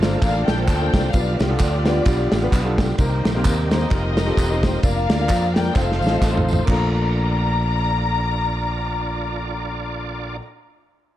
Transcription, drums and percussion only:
0.02 snare loud
0.02 ride medium
0.02 tambourine medium
0.22 kick loud
0.22 clap medium
0.22 ride medium
0.22 tambourine medium
0.48 snare loud
0.48 ride medium
0.48 tambourine medium
0.68 kick medium
0.68 clap medium
0.68 ride medium
0.68 tambourine medium
0.94 kick medium
0.94 snare loud
0.94 ride medium
0.94 tambourine medium
1.13 kick loud
1.13 ride medium
1.13 tambourine medium
1.39 snare loud
1.39 ride medium
1.39 tambourine medium
1.59 kick medium
1.59 clap loud
1.59 ride medium
1.59 tambourine loud
1.86 snare loud
1.86 ride medium
1.86 tambourine medium
2.05 kick loud
2.05 clap medium
2.05 ride medium
2.05 tambourine medium
2.32 snare loud
2.32 ride medium
2.32 tambourine medium
2.52 kick medium
2.52 clap loud
2.52 ride medium
2.52 tambourine medium
2.78 kick medium
2.78 snare loud
2.78 ride medium
2.78 tambourine medium
2.98 kick loud
2.98 ride medium
2.98 tambourine medium
3.25 snare loud
3.25 ride medium
3.25 tambourine medium
3.45 kick medium
3.45 clap loud
3.45 ride medium
3.45 tambourine loud
3.71 snare loud
3.71 ride medium
3.71 tambourine medium
3.91 kick loud
3.91 clap medium
3.91 ride medium
3.91 tambourine medium
4.17 snare loud
4.17 ride medium
4.17 tambourine medium
4.37 kick medium
4.37 clap medium
4.37 ride medium
4.37 tambourine medium
4.63 kick medium
4.63 snare loud
4.63 ride medium
4.63 tambourine medium
4.83 kick loud
4.83 ride medium
4.83 tambourine medium
5.10 snare loud
5.10 ride medium
5.10 tambourine medium
5.29 kick medium
5.29 clap loud
5.29 ride medium
5.29 tambourine loud
5.56 snare loud
5.56 ride medium
5.56 tambourine medium
5.75 kick loud
5.75 snare medium
5.75 clap medium
5.75 tambourine medium
5.92 snare medium
6.02 tambourine medium
6.07 snare medium
6.22 kick medium
6.22 snare medium
6.22 clap medium
6.22 tambourine loud
6.37 floor tom medium
6.48 tambourine medium
6.53 floor tom loud
6.68 kick loud
6.68 clap loud
6.68 crash medium

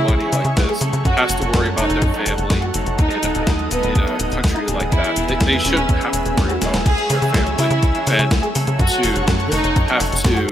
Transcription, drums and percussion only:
0.08 kick loud
0.08 closed hi-hat medium
0.08 cabasa soft
0.20 closed hi-hat soft
0.33 closed hi-hat medium
0.33 cabasa medium
0.45 closed hi-hat soft
0.45 cabasa soft
0.57 kick loud
0.57 snare loud
0.57 closed hi-hat medium
0.57 cabasa soft
0.69 closed hi-hat soft
0.81 closed hi-hat medium
0.81 cabasa medium
0.93 closed hi-hat soft
0.93 cabasa soft
1.05 kick loud
1.05 closed hi-hat medium
1.05 cabasa soft
1.17 closed hi-hat soft
1.17 cabasa soft
1.29 closed hi-hat medium
1.29 cabasa medium
1.42 closed hi-hat soft
1.42 cabasa soft
1.54 kick loud
1.54 snare loud
1.54 closed hi-hat medium
1.54 cabasa soft
1.66 closed hi-hat soft
1.78 closed hi-hat medium
1.78 cabasa medium
1.90 closed hi-hat soft
1.90 cabasa soft
2.02 kick loud
2.02 closed hi-hat medium
2.02 cabasa soft
2.14 closed hi-hat soft
2.26 closed hi-hat medium
2.26 cabasa medium
2.38 closed hi-hat soft
2.38 cabasa soft
2.50 kick loud
2.50 snare loud
2.50 closed hi-hat medium
2.50 cabasa soft
2.62 closed hi-hat soft
2.74 closed hi-hat medium
2.74 cabasa medium
2.87 closed hi-hat soft
2.87 cabasa soft
2.99 kick loud
2.99 closed hi-hat medium
2.99 cabasa soft
3.11 closed hi-hat soft
3.11 cabasa soft
3.23 closed hi-hat medium
3.23 cabasa medium
3.35 closed hi-hat soft
3.35 cabasa soft
3.47 kick loud
3.47 snare loud
3.47 closed hi-hat medium
3.47 cabasa soft
3.59 closed hi-hat soft
3.71 closed hi-hat medium
3.71 cabasa medium
3.83 closed hi-hat soft
3.83 cabasa soft
3.95 kick loud
3.95 closed hi-hat medium
3.95 cabasa soft
4.08 closed hi-hat soft
4.20 closed hi-hat medium
4.20 cabasa medium
4.32 closed hi-hat soft
4.32 cabasa soft
4.44 kick loud
4.44 snare loud
4.44 closed hi-hat medium
4.44 cabasa soft
4.56 closed hi-hat soft
4.68 closed hi-hat medium
4.68 cabasa medium
4.80 closed hi-hat soft
4.80 cabasa soft
4.92 kick loud
4.92 closed hi-hat medium
4.92 cabasa soft
5.04 closed hi-hat soft
5.04 cabasa soft
5.16 closed hi-hat medium
5.16 cabasa medium
5.29 closed hi-hat soft
5.29 cabasa soft
5.41 kick loud
5.41 snare loud
5.41 closed hi-hat medium
5.41 cabasa soft
5.53 closed hi-hat soft
5.65 closed hi-hat medium
5.65 cabasa medium
5.77 closed hi-hat soft
5.77 cabasa soft
5.89 kick loud
5.89 closed hi-hat medium
5.89 cabasa soft
6.01 closed hi-hat soft
6.01 cabasa soft
6.13 closed hi-hat medium
6.13 cabasa medium
6.26 closed hi-hat soft
6.26 cabasa soft
6.38 kick loud
6.38 snare loud
6.38 closed hi-hat medium
6.38 cabasa soft
6.50 closed hi-hat soft
6.50 cabasa soft
6.62 snare medium
6.62 closed hi-hat medium
6.62 cabasa medium
6.74 snare loud
6.74 closed hi-hat soft
6.74 cabasa soft
6.86 kick loud
6.86 closed hi-hat medium
6.86 crash loud
6.86 cabasa soft
6.98 closed hi-hat soft
6.98 cabasa soft
7.10 open hi-hat loud
7.10 cabasa medium
7.22 closed hi-hat soft
7.22 cabasa soft
7.34 kick loud
7.34 snare loud
7.34 closed hi-hat medium
7.34 cabasa soft
7.47 closed hi-hat soft
7.47 cabasa soft
7.59 open hi-hat loud
7.59 cabasa medium
7.71 closed hi-hat soft
7.71 cabasa soft
7.83 kick loud
7.83 closed hi-hat medium
7.83 cabasa soft
7.95 closed hi-hat soft
7.95 cabasa soft
8.07 open hi-hat loud
8.07 cabasa medium
8.19 closed hi-hat soft
8.19 cabasa soft
8.31 kick loud
8.31 snare loud
8.31 closed hi-hat medium
8.31 cabasa soft
8.43 closed hi-hat soft
8.43 cabasa soft
8.55 open hi-hat loud
8.55 cabasa medium
8.67 closed hi-hat soft
8.67 cabasa soft
8.79 kick loud
8.79 closed hi-hat medium
8.79 cabasa soft
8.91 closed hi-hat soft
8.91 cabasa soft
9.04 open hi-hat loud
9.04 cabasa medium
9.16 closed hi-hat soft
9.16 cabasa soft
9.28 kick loud
9.28 snare loud
9.28 closed hi-hat medium
9.28 cabasa soft
9.40 closed hi-hat soft
9.40 cabasa soft
9.52 open hi-hat loud
9.52 cabasa medium
9.64 closed hi-hat soft
9.64 cabasa soft
9.76 kick loud
9.76 closed hi-hat medium
9.76 cabasa soft
9.88 closed hi-hat soft
9.88 cabasa soft
10.00 open hi-hat loud
10.00 cabasa medium
10.12 closed hi-hat soft
10.12 cabasa soft
10.25 kick loud
10.25 snare loud
10.25 closed hi-hat medium
10.25 cabasa soft
10.37 closed hi-hat soft
10.37 cabasa soft

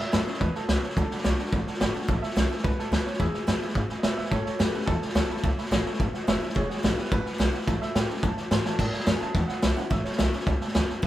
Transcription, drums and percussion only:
0.13 snare loud
0.13 hi-hat pedal medium
0.27 snare soft
0.34 snare soft
0.41 kick loud
0.41 snare soft
0.55 snare soft
0.69 snare loud
0.69 hi-hat pedal medium
0.83 snare soft
0.90 snare soft
0.97 kick loud
0.97 snare soft
1.11 snare soft
1.18 snare soft
1.24 snare loud
1.24 hi-hat pedal medium
1.39 snare soft
1.46 snare soft
1.53 kick loud
1.53 snare soft
1.67 snare soft
1.74 snare soft
1.81 snare loud
1.81 hi-hat pedal medium
1.95 snare soft
2.02 snare soft
2.09 kick loud
2.09 snare soft
2.23 snare soft
2.30 snare soft
2.37 snare loud
2.37 hi-hat pedal medium
2.51 snare soft
2.58 snare soft
2.64 kick loud
2.64 snare soft
2.79 snare soft
2.93 snare loud
2.93 hi-hat pedal medium
3.06 snare soft
3.13 snare soft
3.20 kick loud
3.20 snare soft
3.34 snare soft
3.48 snare loud
3.48 hi-hat pedal medium
3.62 snare soft
3.68 snare soft
3.75 kick loud
3.75 snare soft
3.89 snare soft
4.03 snare loud
4.03 hi-hat pedal medium
4.18 snare soft
4.25 snare soft
4.32 kick medium
4.32 snare soft
4.46 snare soft
4.60 snare loud
4.60 hi-hat pedal medium
4.74 snare soft
4.81 snare soft
4.88 kick loud
4.88 snare soft
5.02 snare soft
5.09 snare soft
5.15 snare loud
5.15 hi-hat pedal medium
5.30 snare soft
5.37 snare soft
5.43 kick loud
5.43 snare soft
5.58 snare soft
5.65 snare soft
5.72 snare loud
5.72 hi-hat pedal medium
5.86 snare soft
5.93 snare soft
6.00 kick loud
6.00 snare soft
6.14 snare soft
6.28 snare loud
6.28 hi-hat pedal medium
6.42 snare soft
6.49 snare soft
6.56 kick loud
6.56 snare soft
6.70 snare soft
6.77 snare soft
6.84 snare loud
6.84 hi-hat pedal medium
6.98 snare soft
7.05 snare soft
7.12 kick loud
7.12 snare soft
7.26 snare soft
7.33 snare soft
7.40 snare loud
7.40 hi-hat pedal medium
7.54 snare soft
7.61 snare soft
7.68 kick loud
7.68 snare soft
7.82 snare soft
7.95 snare loud
7.95 hi-hat pedal medium
8.09 snare soft
8.16 snare soft
8.23 kick loud
8.23 snare soft
8.37 snare soft
8.51 snare loud
8.51 hi-hat pedal medium
8.65 snare medium
8.79 kick loud
8.79 snare soft
8.79 crash medium
8.93 snare soft
9.00 snare soft
9.07 snare loud
9.07 hi-hat pedal medium
9.21 snare soft
9.35 kick loud
9.35 snare soft
9.49 snare soft
9.62 snare loud
9.62 hi-hat pedal medium
9.77 snare soft
9.91 kick medium
9.91 snare soft
10.05 snare soft
10.12 snare soft
10.19 snare loud
10.19 hi-hat pedal medium
10.33 snare soft
10.40 snare soft
10.47 kick loud
10.47 snare soft
10.61 snare soft
10.68 snare soft
10.75 snare loud
10.75 hi-hat pedal medium
10.89 snare soft
11.03 kick loud
11.03 snare soft

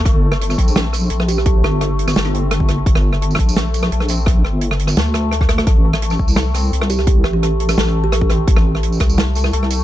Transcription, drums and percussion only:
0.05 kick loud
0.05 cross-stick soft
0.05 closed hi-hat medium
0.32 cross-stick medium
0.41 closed hi-hat medium
0.50 cross-stick soft
0.50 tambourine soft
0.58 kick medium
0.58 closed hi-hat medium
0.68 tambourine medium
0.76 cross-stick medium
0.76 snare loud
0.76 closed hi-hat medium
0.93 cross-stick soft
0.93 closed hi-hat medium
0.93 tambourine medium
1.10 closed hi-hat medium
1.20 cross-stick medium
1.28 closed hi-hat medium
1.28 tambourine medium
1.38 cross-stick soft
1.46 kick loud
1.46 closed hi-hat medium
1.64 cross-stick medium
1.81 cross-stick medium
1.81 closed hi-hat medium
1.99 closed hi-hat medium
2.08 cross-stick medium
2.08 tambourine medium
2.16 snare loud
2.16 closed hi-hat medium
2.25 cross-stick medium
2.35 closed hi-hat medium
2.51 cross-stick medium
2.51 closed hi-hat medium
2.60 kick medium
2.68 cross-stick medium
2.68 closed hi-hat medium
2.86 kick loud
2.86 closed hi-hat medium
2.95 cross-stick medium
3.13 cross-stick medium
3.22 closed hi-hat medium
3.31 tambourine soft
3.35 kick medium
3.35 cross-stick medium
3.39 closed hi-hat medium
3.49 tambourine medium
3.57 cross-stick medium
3.57 snare loud
3.57 closed hi-hat medium
3.74 closed hi-hat medium
3.74 tambourine medium
3.83 cross-stick medium
3.92 closed hi-hat medium
4.00 cross-stick medium
4.08 closed hi-hat medium
4.08 tambourine medium
4.26 kick loud
4.26 cross-stick medium
4.26 closed hi-hat medium
4.45 cross-stick medium
4.61 closed hi-hat medium
4.71 cross-stick medium
4.79 closed hi-hat medium
4.87 cross-stick medium
4.87 tambourine medium
4.97 snare loud
4.97 closed hi-hat medium
5.14 cross-stick medium
5.14 closed hi-hat medium
5.31 cross-stick medium
5.31 closed hi-hat medium
5.41 kick medium
5.41 cross-stick medium
5.49 cross-stick loud
5.49 closed hi-hat medium
5.58 cross-stick medium
5.67 kick loud
5.67 cross-stick soft
5.67 closed hi-hat medium
5.93 cross-stick medium
6.02 closed hi-hat medium
6.10 cross-stick medium
6.10 tambourine soft
6.19 kick medium
6.28 tambourine medium
6.36 cross-stick medium
6.36 snare loud
6.36 closed hi-hat medium
6.54 cross-stick medium
6.54 closed hi-hat medium
6.54 tambourine medium
6.73 closed hi-hat medium
6.82 cross-stick medium
6.90 closed hi-hat medium
6.90 tambourine medium
6.99 cross-stick soft
7.07 kick loud
7.07 closed hi-hat loud
7.24 cross-stick medium
7.43 cross-stick medium
7.43 closed hi-hat medium
7.60 closed hi-hat medium
7.69 cross-stick medium
7.69 tambourine medium
7.78 snare loud
7.78 closed hi-hat medium
7.87 cross-stick soft
8.12 cross-stick medium
8.12 closed hi-hat loud
8.21 kick medium
8.30 cross-stick medium
8.30 closed hi-hat medium
8.48 kick loud
8.48 closed hi-hat medium
8.56 cross-stick medium
8.75 cross-stick medium
8.83 closed hi-hat medium
8.92 tambourine soft
9.00 kick medium
9.00 cross-stick medium
9.00 closed hi-hat medium
9.10 tambourine medium
9.18 cross-stick medium
9.18 snare loud
9.18 closed hi-hat medium
9.35 closed hi-hat medium
9.35 tambourine medium
9.44 cross-stick medium
9.53 closed hi-hat medium
9.63 cross-stick medium
9.70 closed hi-hat medium
9.70 tambourine medium

